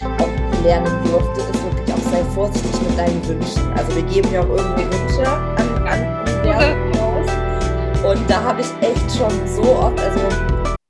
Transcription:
Already playing: A1 G3 C4 G4 A4
0.05 tabla na
0.18 A4, snare, closed hi-hat, tabla na
0.38 kick, tabla na
0.52 E1 G4, snare, closed hi-hat
0.71 kick, tabla na
0.85 A1 C5, closed hi-hat, tabla na
1.05 snare, closed hi-hat, tabla na
1.20 kick
1.39 closed hi-hat, tabla na
1.54 snare, closed hi-hat, tabla na
1.72 kick, tabla na
1.87 snare, closed hi-hat
1.97 snare, closed hi-hat
2.06 snare, closed hi-hat, tabla na
2.13 snare, closed hi-hat
2.21 E1, tabla na
2.40 tabla na
2.55 snare, closed hi-hat
2.63 snare, closed hi-hat
2.73 snare, closed hi-hat, tabla na
2.81 snare, closed hi-hat
2.89 D2, snare, closed hi-hat, tabla na
3.06 snare, closed hi-hat, tabla na
3.23 E1, closed hi-hat
3.41 snare, tabla na
3.56 E1 E3 G3 D4 E4, kick, closed hi-hat
3.76 snare
3.90 F#4, closed hi-hat
4.23 A4, snare, closed hi-hat
4.42 kick
4.58 G4 E5, closed hi-hat
4.76 A4, snare
4.92 E1 E4 B4, closed hi-hat
5.10 kick
5.25 E4 D5, closed hi-hat
5.59 E5, snare, closed hi-hat
5.76 kick
5.93 B1 E4 E5, closed hi-hat
6.26 E1 E4 D5, closed hi-hat
6.44 kick
6.60 F#4 B4, kick, closed hi-hat
6.93 A4, snare, closed hi-hat
7.27 G4 E5, closed hi-hat
7.61 B1 E4, closed hi-hat
7.94 E4, kick, closed hi-hat
8.15 snare
8.29 E2 E5, snare, closed hi-hat
8.62 E4, closed hi-hat
8.82 snare
8.96 E1 E4, kick, closed hi-hat
9.15 snare
9.30 F#4, closed hi-hat
9.63 A4, snare, closed hi-hat
9.82 kick
9.97 G4 E5, closed hi-hat
10.16 A4, snare
10.30 E1 E4 B4, closed hi-hat
10.49 kick
10.65 E4 D5, closed hi-hat

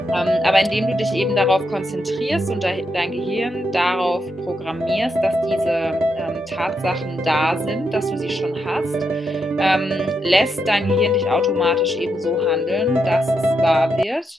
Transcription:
0.00 E2
0.08 E5
0.16 E5
0.26 E5
0.36 B3
0.45 E5
0.53 E5
0.62 E5
0.72 C3
0.82 E5
0.92 E5
1.01 E5
1.11 A3
1.19 B4
1.30 B4
1.39 B4
1.49 D3
1.60 A4
1.70 A4
1.79 A4
1.89 A3
1.99 A4
2.08 A4
2.17 A4
2.29 G2
2.37 G4
2.47 G4
2.57 G4
2.67 D3
2.77 G4
2.87 G4
2.98 G4
3.08 B3
3.17 G4
3.27 G4
3.37 G4
3.45 B3
3.54 G4
3.64 G4
3.73 G4
3.84 B3
3.93 G4
4.05 G4
4.15 G4
4.26 D3
4.38 G4
4.49 G4
4.59 G4
4.71 E2
4.80 E5
4.89 E5
4.98 E5
5.15 E5
5.24 E5
5.33 E5
5.42 G4
5.51 E5
5.58 E5
5.66 E5
5.84 E5
5.93 E5
6.01 E5
6.11 C5
6.19 D5
6.28 D5
6.35 D5
6.52 D5
6.60 D5
6.68 D5
6.77 C3
6.84 C5
6.92 C5
7.01 C5
7.18 C5
7.27 C5
7.34 C5
7.42 E4
7.52 C5
7.60 C5
7.68 C5
7.86 G4
7.94 G4
8.03 G4
8.12 D4
8.20 A4
8.29 A4
8.39 A4
8.56 A4
8.65 A4
8.76 A4
8.84 D3
8.94 D5
9.01 D5
9.10 D5
9.27 D5
9.34 D5
9.42 D5
9.50 D4
9.58 D5
9.66 D5
9.74 D5
9.91 D5
9.99 D5
10.07 D5
10.16 G4
10.25 C5
10.34 C5
10.41 C5
10.58 C5
10.65 C5
10.74 C5
10.81 G2
10.89 B4
10.97 B4
11.06 B4
11.22 B4
11.31 B4
11.38 B4
11.48 D4
11.56 B4
11.64 B4
11.73 B4
11.89 A4
11.98 A4
12.06 A4
12.15 A4
12.24 B4
12.33 B4
12.41 B4
12.60 B4
12.70 B4
12.78 B4
12.87 C3
12.95 E5
13.04 E5
13.12 E5
13.28 E5
13.36 E5
13.43 E5
13.50 E4
13.58 E5
13.67 E5
13.74 E5
13.90 E5
13.98 E5

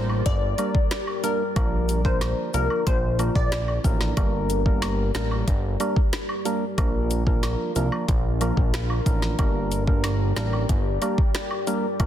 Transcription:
Already playing: A1 G3 A#3 D4 G4 A#4 D5
0.10 high woodblock
0.26 G1 D5, kick, closed hi-hat
0.58 G3 A#3 D4 A#4, closed hi-hat, cabasa, high woodblock
0.75 kick
0.91 finger snap, cross-stick, snare, closed hi-hat
1.07 high woodblock
1.23 G3 A#3 D4 A#4, closed hi-hat, cabasa
1.56 A#1 F3 A#3 D4 F4 A#4, kick, closed hi-hat, high woodblock
1.89 closed hi-hat, cabasa
2.05 F3 A#3 D4 A#4 C5, kick
2.21 cross-stick, snare, closed hi-hat, high woodblock
2.54 C2 F3 A#3 D4 A#4, closed hi-hat, cabasa
2.70 high woodblock
2.87 A#1 C5, kick, closed hi-hat
3.19 F3 A#3 D4 A#4, closed hi-hat, cabasa, high woodblock
3.35 A#1 D5, kick
3.52 finger snap, cross-stick, snare, closed hi-hat
3.68 high woodblock
3.84 A1 F3 A#3 D4 A#4, kick, closed hi-hat, cabasa
4.01 snare
4.17 G1 G3 A#3 D4 G4 A#4 D5, kick, closed hi-hat, high woodblock
4.50 closed hi-hat, cabasa
4.66 G3 A#3 D4 A#4, kick
4.82 snare, closed hi-hat, high woodblock
5.15 A1 G3 A#3 D4 A#4, finger snap, snare, closed hi-hat, cabasa
5.31 high woodblock
5.48 G1, kick, closed hi-hat
5.80 G3 A#3 D4 A#4, closed hi-hat, cabasa, high woodblock
5.96 kick
6.13 finger snap, cross-stick, snare, closed hi-hat
6.29 high woodblock
6.45 G3 A#3 D4 A#4, closed hi-hat, cabasa
6.78 A#1 F3 A#3 D4 F4 A#4, kick, closed hi-hat, high woodblock
7.11 closed hi-hat, cabasa
7.27 F3 A#3 D4 A#4, kick
7.43 snare, closed hi-hat, high woodblock
7.75 C2 F3 A#3 D4 A#4, closed hi-hat, cabasa
7.92 high woodblock
8.08 A#1, kick, closed hi-hat
8.41 F3 A#3 D4 A#4, closed hi-hat, cabasa, high woodblock
8.57 A#1, kick
8.74 finger snap, cross-stick, snare, closed hi-hat
8.90 high woodblock
9.06 A1 F3 A#3 D4 A#4, kick, closed hi-hat, cabasa
9.22 snare
9.39 G1 G3 A#3 D4 G4 A#4 D5, kick, closed hi-hat, high woodblock
9.71 closed hi-hat, cabasa
9.87 G3 A#3 D4 A#4, kick
10.04 snare, closed hi-hat, high woodblock
10.36 A1 G3 A#3 D4 A#4, finger snap, snare, closed hi-hat, cabasa
10.53 high woodblock
10.69 G1, kick, closed hi-hat
11.02 G3 A#3 D4 A#4, closed hi-hat, cabasa, high woodblock
11.18 kick
11.35 finger snap, cross-stick, snare, closed hi-hat
11.51 high woodblock
11.67 G3 A#3 D4 A#4, closed hi-hat, cabasa
11.99 A#1 F3 A#3 D4 A#4, kick, closed hi-hat, high woodblock

